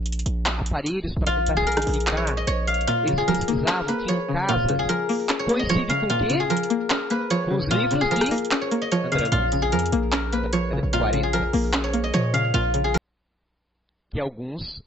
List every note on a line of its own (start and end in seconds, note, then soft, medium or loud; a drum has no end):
0.00 0.23 A#1 loud
0.06 closed hi-hat medium
0.12 closed hi-hat medium
0.19 closed hi-hat medium
0.26 0.74 A#1 loud
0.26 closed hi-hat medium
0.46 clap loud
0.46 closed hi-hat medium
0.66 closed hi-hat medium
0.86 closed hi-hat medium
1.16 1.84 A#1 loud
1.27 2.87 F4 loud
1.27 closed hi-hat medium
1.46 closed hi-hat medium
1.57 3.17 G#4 medium
1.67 3.27 A#4 medium
1.67 closed hi-hat soft
1.72 closed hi-hat medium
1.77 cross-stick loud
1.77 closed hi-hat medium
1.82 closed hi-hat medium
1.87 2.45 A#1 loud
1.87 closed hi-hat medium
1.87 open hi-hat medium
1.94 closed hi-hat medium
2.00 closed hi-hat medium
2.07 clap loud
2.07 closed hi-hat medium
2.17 2.47 C#5 medium
2.27 closed hi-hat medium
2.37 4.15 D#5 medium
2.47 2.86 A#1 loud
2.47 4.08 C#5 medium
2.47 closed hi-hat medium
2.67 4.34 F5 medium
2.67 closed hi-hat medium
2.74 closed hi-hat medium
2.81 closed hi-hat medium
2.87 3.88 A#2 loud
2.87 4.48 F4 loud
2.87 closed hi-hat medium
3.08 4.08 C#3 medium
3.08 closed hi-hat medium
3.18 4.79 G#4 medium
3.28 4.07 F3 medium
3.28 3.68 A#4 medium
3.28 closed hi-hat medium
3.35 closed hi-hat medium
3.41 closed hi-hat medium
3.48 3.87 A#3 medium
3.48 closed hi-hat medium
3.68 4.69 C#4 loud
3.68 3.94 A#4 loud
3.68 clap loud
3.68 closed hi-hat medium
3.88 4.89 A#3 medium
3.88 4.95 B4 medium
3.88 closed hi-hat medium
4.08 4.88 F3 medium
4.08 5.39 C#5 medium
4.08 closed hi-hat medium
4.29 4.67 C#3 medium
4.49 5.49 A#2 loud
4.49 6.09 F4 loud
4.49 closed hi-hat medium
4.69 5.69 C#3 medium
4.69 closed hi-hat medium
4.79 6.39 G#4 medium
4.89 5.68 F3 medium
4.89 6.50 A#4 medium
4.89 closed hi-hat medium
5.09 5.48 A#3 medium
5.09 open hi-hat medium
5.29 6.10 C#4 loud
5.29 clap loud
5.29 closed hi-hat medium
5.39 5.69 C#5 medium
5.49 6.10 A#3 medium
5.49 closed hi-hat medium
5.59 7.38 D#5 medium
5.69 6.10 F3 medium
5.69 7.30 C#5 loud
5.69 closed hi-hat medium
5.89 6.10 C#3 medium
5.89 7.56 F5 medium
5.89 closed hi-hat medium
6.10 7.10 A#2 loud
6.10 7.70 F4 loud
6.10 closed hi-hat medium
6.30 7.30 C#3 medium
6.30 closed hi-hat medium
6.40 8.01 G#4 medium
6.50 7.29 F3 medium
6.50 6.90 A#4 medium
6.50 closed hi-hat medium
6.57 closed hi-hat medium
6.63 closed hi-hat medium
6.70 7.09 A#3 medium
6.70 closed hi-hat medium
6.90 7.91 C#4 medium
6.90 7.17 A#4 medium
6.90 clap loud
6.90 closed hi-hat medium
7.10 8.11 A#3 medium
7.10 8.17 B4 medium
7.10 closed hi-hat medium
7.30 8.10 F3 medium
7.30 8.61 C#5 medium
7.30 closed hi-hat medium
7.51 7.90 C#3 medium
7.71 8.71 A#2 medium
7.71 9.31 F4 loud
7.71 closed hi-hat medium
7.91 8.92 C#3 medium
7.91 closed hi-hat medium
8.01 9.62 G#4 medium
8.11 8.91 F3 medium
8.11 9.72 A#4 medium
8.11 closed hi-hat soft
8.16 closed hi-hat medium
8.21 cross-stick loud
8.21 closed hi-hat medium
8.26 closed hi-hat medium
8.31 8.70 A#3 medium
8.31 closed hi-hat medium
8.31 open hi-hat medium
8.38 closed hi-hat medium
8.45 closed hi-hat medium
8.51 9.32 C#4 loud
8.51 clap loud
8.51 closed hi-hat medium
8.61 8.91 C#5 medium
8.71 9.32 A#3 medium
8.71 closed hi-hat medium
8.82 10.60 D#5 medium
8.92 9.32 F3 loud
8.92 10.52 C#5 medium
8.92 closed hi-hat medium
9.12 9.32 C#3 medium
9.12 10.78 F5 medium
9.12 closed hi-hat medium
9.18 closed hi-hat medium
9.25 closed hi-hat medium
9.32 9.74 A#1 loud
9.32 10.33 A#2 loud
9.32 10.93 F4 loud
9.32 closed hi-hat medium
9.52 10.53 C#3 medium
9.52 closed hi-hat medium
9.62 11.23 G#4 medium
9.72 9.91 F2 loud
9.72 10.52 F3 medium
9.72 10.12 A#4 medium
9.72 closed hi-hat medium
9.79 closed hi-hat medium
9.86 closed hi-hat medium
9.92 10.79 A#1 loud
9.92 10.31 A#3 medium
9.92 closed hi-hat medium
10.12 11.13 C#4 loud
10.12 10.39 A#4 loud
10.12 clap loud
10.12 closed hi-hat medium
10.32 11.33 A#3 medium
10.32 11.39 B4 medium
10.32 closed hi-hat medium
10.53 11.32 F3 medium
10.53 11.83 C#5 medium
10.53 closed hi-hat medium
10.73 11.12 C#3 medium
10.83 11.50 A#1 loud
10.93 11.94 A#2 medium
10.93 12.53 F4 loud
10.93 closed hi-hat medium
11.13 12.14 C#3 medium
11.13 closed hi-hat medium
11.23 12.84 G#4 medium
11.33 12.13 F3 medium
11.33 12.94 A#4 medium
11.33 closed hi-hat medium
11.53 12.11 A#1 loud
11.53 11.92 A#3 medium
11.53 open hi-hat medium
11.73 12.54 C#4 loud
11.73 clap loud
11.73 closed hi-hat medium
11.84 12.13 C#5 medium
11.93 12.54 A#3 medium
11.93 closed hi-hat medium
12.04 12.98 D#5 medium
12.14 12.52 A#2 loud
12.14 12.54 F3 medium
12.14 12.98 C#5 loud
12.14 closed hi-hat medium
12.34 12.54 C#3 medium
12.34 12.98 F5 medium
12.34 closed hi-hat medium
12.54 12.98 A#1 loud
12.54 12.98 A#2 loud
12.54 12.98 F4 loud
12.54 closed hi-hat medium
12.74 12.98 C#3 medium
12.74 closed hi-hat medium
12.84 12.98 G#4 medium
12.94 12.98 F3 medium
12.94 12.98 A#4 medium
12.94 closed hi-hat medium